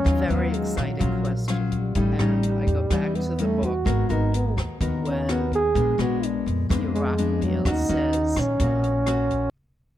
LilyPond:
<<
  \new Staff \with { instrumentName = "Nylon-string guitar" } { \time 4/4 \key ees \minor \tempo 4 = 126 << { <ges des' f'>8 <ges des' f'>4. <ges des' f'>8 r8 <ges des' f'>4 | <g cis' dis'>8 <g cis' dis'>4. <g cis' dis'>8 r8 <g cis' dis'>8 r8 | <ces' ges' bes'>8 <ces' ges' bes'>4. <ces' ges' bes'>4 <ces' ges' bes'>8 r8 | <aes ces' d'>8 <aes ces' d'>4. <aes ces' d'>4 <aes ces' d'>4 |
<bes des' ges'>8 <bes des' ges'>4. <bes des' ges'>4 <bes des' ges'>4 | } \\ { ees2 bes,2 | a,2 e2 | aes2 ees2 | bes,2 f2 |
ees2 bes,2 | } >> }
  \new Staff \with { instrumentName = "Trombone" } { \time 4/4 \key ees \minor des'8 ces'8 aes8 ges4. r8 g8~ | g2~ g8 ces'8 a8 ges'8~ | ges'8 ees'8 ces'8 r4 des'8 ces'8 aes'8~ | aes'8 ges'8 d'8 r4 aes4 ges8 |
ees'4. des'2~ des'8 | }
  \new Staff \with { instrumentName = "Upright bass" } { \clef bass \time 4/4 \key ees \minor ees,8 ees,4 bes,,8 bes,,2 | a,,8 a,,4 e,8 e,2 | aes,,8 aes,,4 ees,8 ees,2 | bes,,8 bes,,4 f,8 f,2 |
ees,8 ees,4 bes,,8 bes,,2 | }
  \new DrumStaff \with { instrumentName = "Drums" } \drummode { \time 4/4 <hh bd ss>8 hh8 hh8 <hh bd ss>8 <hh bd>8 hh8 <hh ss>8 <hh bd>8 | <hh bd>8 <hh ss>8 hh8 <hh bd>8 <hh bd ss>8 hh8 hh8 <hh bd>8 | <hh bd ss>8 hh8 hh8 <hh bd ss>8 <hh bd>8 hh8 <hh ss>8 <hh bd>8 | <hh bd>8 <hh ss>8 hh8 <hh bd>8 <hh bd ss>8 hh8 hh8 <hh bd>8 |
<hh bd ss>8 hh8 hh8 <hh bd ss>8 <hh bd>8 hh8 <hh ss>8 <hh bd>8 | }
>>